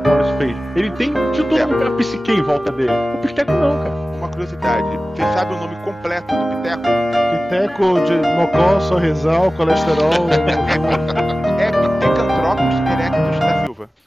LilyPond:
<<
  \new Staff \with { instrumentName = "Grand piano" } { \time 3/4 \key ees \major \tempo 4 = 106 << { d''2 c''4 | bes'4 g'4 f''4 | ees''2 bes''4 | aes''2 g''4 |
f''8 f''4. ees''8 f''8 | ees''2 g''4 | f''8 g''8 ees''8 f''8 ees''8 d''8 | c''8 g''8 f''8 g''8 ees''8 f''8 | } \\ { aes'2 r4 | g'4. r8 d''4 | g'2 r4 | c''2 r4 |
d''8 d''4. r4 | g'2 <bes' ees''>4 | bes'4. r4. | <ees' g'>4. r4. | } >> }
  \new Staff \with { instrumentName = "Grand piano" } { \clef bass \time 3/4 \key ees \major c,2 <aes c' f'>4 | bes,2 bes,4 | ees,2 <g bes ees'>4 | aes,2 <aes c' ees'>4 |
bes,2 <bes d' f'>4 | ees,2 <g bes ees'>4 | ees,8 bes,8 ees8 bes,8 g8 bes,8 | c,8 g,8 c8 g,8 ees8 g,8 | }
>>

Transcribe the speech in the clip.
que o Maurício fez. Ele tem, tinha toda uma psique em volta dele. O Piteco não, cara. Uma curiosidade, vocês sabem o nome completo do Piteco? Piteco de mocó, sorrisal, colesterol no fundo. É Pitecanthropus erectus da Silva.